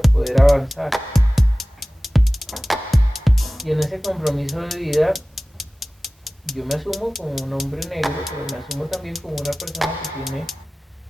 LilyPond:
\new DrumStaff \with { instrumentName = "Drums" } \drummode { \time 4/4 \tempo 4 = 135 <hh bd>8 hh16 bd16 hh8 hh8 <hc hh>8 <hh bd>8 <hh bd>8 hh8 | hh8 hh16 bd16 \tuplet 3/2 { hh16 hh16 hh16 hh16 hh16 hh16 } <hc hh>8 <hh bd>8 hh16 bd16 hho8 | hh8 hh8 hh8 hh8 hh8 hh8 hh8 hh8 | hh8 hh8 hh8 hh8 hh8 hh8 hh8 hh8 |
hh8 hh8 hh8 hh8 <hc hh>8 hh8 hh8 hh8 | hh8 hh8 \tuplet 3/2 { hh16 hh16 hh16 hh16 hh16 hh16 } <hc hh>8 hh8 hh8 hh8 | }